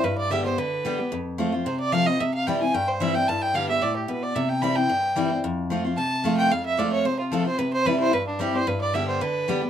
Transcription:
<<
  \new Staff \with { instrumentName = "Fiddle" } { \time 4/4 \key f \lydian \tempo 4 = 222 b'8 d''8 e''8 c''8 b'2 | r2 c''8 d''8 f''8 ees''8 | e''8 f''8 g''8 aes''8 g''8 c''8 e''8 g''8 | a''8 g''8 f''8 e''8 d''8 g'8 b'8 d''8 |
e''8 g''8 b''8 g''2~ g''16 r16 | r2 a''4. g''8 | f''8 e''8 d''8 des''8 c''8 f'8 a'8 c''8 | b'8 c''8 b'8 c''8 b'8 d'8 g'8 c''8 |
b'8 d''8 e''8 c''8 b'2 | }
  \new Staff \with { instrumentName = "Steel-string acoustic guitar" } { \time 4/4 \key f \lydian << { r4 <d g b g'>8 <b g'>8 r4 <d g b g'>8 <b g'>8 | r4 <f a c' f'>8 <c' f'>8 r4 <f a c' f'>8 <c' f'>8 | r4 <e g c' e'>8 <c' e'>8 r4 <e g c' e'>8 <c' e'>8 | r4 <d g b g'>8 <b g'>8 r2 |
r4 <e g c' e'>8 <c' e'>8 r4 <e g c' e'>8 <c' e'>8 | r4 <f a c' f'>8 <c' f'>8 r4 <f a c' f'>4 | r4 <f a c' f'>4 r4 <f a c' f'>8 f'8 | r4 <e g c' e'>4 r4 <e g c' e'>8 <c' e'>8 |
r4 <d g b g'>4 r4 <d g b g'>8 <b g'>8 | } \\ { g,2 d2 | f,2 c2 | c2 g,2 | g,2 a,4 b,4 |
c2 g,2 | f,2 c2 | f,2 c2 | c2 g,2 |
g,2 d2 | } >> }
>>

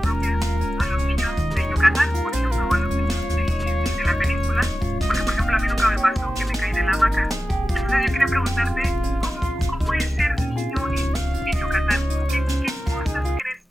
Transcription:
<<
  \new Staff \with { instrumentName = "Trumpet" } { \time 7/4 \key aes \major \tempo 4 = 157 bes'2 des''4 ees''4 des''8 aes'8 bes'4 c''8 bes'8 | des''1. ees''4 | f''8 ees''4 des''8 c''4 aes'4 bes'4 aes'4 g'4 | f'4 f'1 r2 |
des''4 f''4 ees''4 des''4 c''4 bes'4 aes'4 | }
  \new Staff \with { instrumentName = "Clean electric guitar" } { \time 7/4 \key aes \major des'4 f'8 des'4 des'8 f'4 ees'8 des'4 f'8 des'8 f'8~ | f'8 des'8 f'4 ees'8 f'4 ees'8 des'4 ees'8 f'4 ees'8 | ees'4 r8 g'8 g'4 ees'8 f'8 ees'8 ees'4 g'8 f'8 g'8 | f'4 g'4 f'8 des'8 ees'8 f'4 ees'4 r8 des'8 f'8 |
des'4 r8 f'8 f'4 des'8 ees'8 des'8 des'4 f'8 ees'8 f'8 | }
  \new Staff \with { instrumentName = "Tine electric piano" } { \time 7/4 \key aes \major << { r1. r4 | r1. ees''8 aes''8 | r1. r4 | r1 r4. f''8 g''8 aes''8 |
r1. r4 | } \\ { <aes des' f'>1.~ <aes des' f'>4 | <aes des' f'>1~ <aes des' f'>4. <aes des' f'>4. | <bes c' g''>1.~ <bes c' g''>8 <bes c' g'>8 | <c' des' aes'>1.~ <c' des' aes'>8 <c' des' aes'>8 |
<des' ees' f'>1.~ <des' ees' f'>4 | } >> }
  \new Staff \with { instrumentName = "Sub bass" } { \clef bass \time 7/4 \key aes \major ees,2 des,4. ees8 ees,8 ees,4. bes,,4 | ees,8 ees,4 ees,8 ees,4. ees,8 ees,4. aes,8 bes,,8 aes,,8 | aes,,2 aes,,8 aes,,2. aes,,8 aes,,4 | bes,,16 r16 f,4. aes,,4. bes,,16 r16 bes,,16 r16 des,4 bes,,8 bes,4 |
des,2 des,8 des,2. des,8 des,4 | }
  \new DrumStaff \with { instrumentName = "Drums" } \drummode { \time 7/4 <hh bd>8 hh8 <hh sn>8 hh8 <hh bd sn>8 hh8 <hh sn>8 <hh bd>8 <hh bd>8 <hh bd>8 <hh sn>8 hh8 hh8 hh8 | <hh bd>8 hh8 <hh sn>8 <hh sn>8 <hh bd>8 hh8 <hh sn>8 <hh bd sn>8 <hh bd>8 hh8 <hh sn>8 <hh bd>8 \tuplet 3/2 { <bd sn>8 sn8 sn8 } | <hh bd>8 hh8 <hh sn>8 hh8 <hh bd>8 <hh sn>8 <hh sn>8 hh8 hh8 hh8 <hh sn>8 <hh bd>8 <hh bd>8 hh8 | <hh bd>8 hh8 <hh sn>8 hh8 <hh bd sn>8 hh8 <hh sn>8 <hh bd>8 <hh bd sn>8 <hh bd>8 <hh sn>8 <hh bd>8 <hh bd>8 hh8 |
<hh bd>8 <hh sn>8 <hh sn>8 hh8 <hh bd>8 hh8 <hh sn>8 hh8 hh8 <hh sn>8 <hh sn>8 <hh bd sn>8 <hh bd>8 hh8 | }
>>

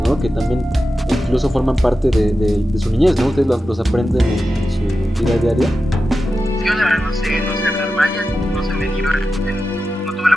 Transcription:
<<
  \new Staff \with { instrumentName = "String section" } { \time 6/8 \key f \major \tempo 4. = 58 << { r2. | r2. | r2. | \key g \major a'4 b'8 d''4 d''8 |
b'4. b'4 r8 | } \\ { r2. | r2. | r2. | <d' fis'>4. <fis' b'>4. |
<d' g'>4. <d' f'>4. | } >> }
  \new Staff \with { instrumentName = "Tine electric piano" } { \time 6/8 \key f \major f''8 f''8 e''8 d''4.~ | d''4 r2 | <a e' f' g' c''>4. <a d' e' fis' c''>4. | \key g \major <g a d' fis' b'>4. <g a d' fis' b'>4. |
<fis g d' e' b' fis''>4. <g b d' f' b'>4. | }
  \new Staff \with { instrumentName = "Tine electric piano" } { \clef bass \time 6/8 \key f \major <f bes d'>8 r2 r8 | <g a e'>4. r4 <g a e'>8 | r4. d4. | \key g \major g,4. r4. |
e4. g,4. | }
  \new Staff \with { instrumentName = "Fingered electric bass" } { \clef bass \time 6/8 \key f \major c,2~ c,8 e,,8 | f,,2~ f,,8 e,,8 | f,,4. d,4 fis,,8 | \key g \major r2. |
r2. | }
  \new DrumStaff \with { instrumentName = "Drums" } \drummode { \time 6/8 <hh bd>8 hh8 <hh bd>8 <hh sn>8 hh8 <hh bd>8 | <hh bd>8 hh8 hh8 <hh sn>8 hh8 <hh bd>8 | <cymc bd>8 cymr8 cymr8 sn8 sn8 tomfh16 sn16 | r4. r4. |
r4. r4. | }
>>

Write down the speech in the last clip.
¿no? Que también incluso forman parte de, de- de su niñez, ¿no? Ustedes lo- los aprenden en, en su vida diaria. Yo la verdad no sé, no sé hablar maya, no se me dio el, el- no tuve la